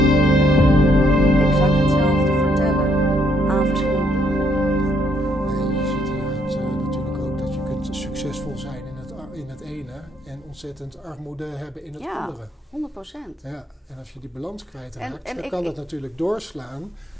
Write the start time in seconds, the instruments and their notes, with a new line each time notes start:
Already playing: synth drone G1 D2, analog synth pad G3 C4 D4 C5, synth texture C5
0.58 impact